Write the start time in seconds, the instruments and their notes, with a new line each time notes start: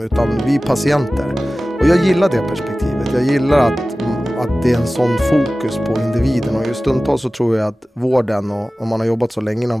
0.11 tuba C#2, euphonium G#3, french horn E4, flugelhorn G#4, davul low
0.27 davul high
0.38 euphonium G#3, french horn E4, flugelhorn F#4, davul high
0.51 davul high
0.60 tuba G#1, euphonium G#3, french horn E4, flugelhorn G#4, davul high
0.66 flugelhorn A4
0.74 flugelhorn G#4, davul high
0.86 euphonium G#3, french horn E4, flugelhorn A4, davul high
1.10 tuba C#2, euphonium G#3, french horn E4, flugelhorn B4, davul low
1.33 euphonium G#3, flugelhorn C#5, davul high
1.39 french horn E4
1.48 davul high
1.56 euphonium G#3, flugelhorn B4, davul high
1.61 french horn E4
1.71 davul high
1.78 euphonium G#3, french horn E4, flugelhorn A4, davul low
1.83 tuba C#2
1.96 davul high
2.03 flugelhorn G#4
2.07 euphonium G#3, french horn E4, davul high
2.27 euphonium G#3, flugelhorn B4
2.31 tuba G#1, french horn E4, davul high
2.45 davul high
2.56 euphonium G#3, french horn E4, flugelhorn A4, davul high
2.79 tuba C#2, euphonium G#3, french horn E4, flugelhorn G#4, davul low
3.05 euphonium G#3, french horn E4, davul high
3.16 davul high
3.26 euphonium G#3, french horn E4, davul high
3.39 davul high
3.48 tuba E2, euphonium G#3, french horn E4, flugelhorn G#4, davul low
3.65 davul high
3.76 euphonium G#3, french horn E4, flugelhorn F#4, davul high
3.89 davul high
3.98 tuba B1, euphonium G#3, french horn E4, flugelhorn G#4, davul high
4.24 euphonium G#3, french horn E4, flugelhorn A4, davul high
4.46 euphonium G#3, french horn E4, flugelhorn B4, davul low
4.51 tuba E2
4.73 euphonium G#3, french horn E4, flugelhorn C#5, davul high
4.85 davul high
4.92 euphonium G#3, flugelhorn B4 C#5, davul high
4.96 french horn E4
5.07 davul high
5.17 tuba C#2, euphonium G#3, french horn E4, flugelhorn C#5, davul low
5.33 davul high
5.43 euphonium G#3, french horn E4, davul high
5.47 flugelhorn B4
5.65 tuba G#1, euphonium G#3, french horn E4, davul high
5.70 flugelhorn C#5
5.83 davul high
5.93 euphonium G#3, french horn E4, flugelhorn D#5, davul high
6.16 tuba C#2, euphonium G#3, french horn E4, flugelhorn C#5, davul low
6.28 flugelhorn D#5, davul high
6.35 flugelhorn C#5
6.41 euphonium G#3, french horn E4, flugelhorn D#5, davul high
6.50 flugelhorn C#5
6.55 flugelhorn D#5, davul high
6.64 euphonium G#3, french horn E4, flugelhorn C#5, davul high
6.76 davul high
6.85 tuba C#2, euphonium G#3, french horn E4, flugelhorn C#5, davul low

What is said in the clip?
Utan vi patienter. Och jag gillar det perspektivet. Jag gillar att, mm, att det är en sån fokus på individen. Och stundtals så tror jag att vården, och om man har jobbat så länge inom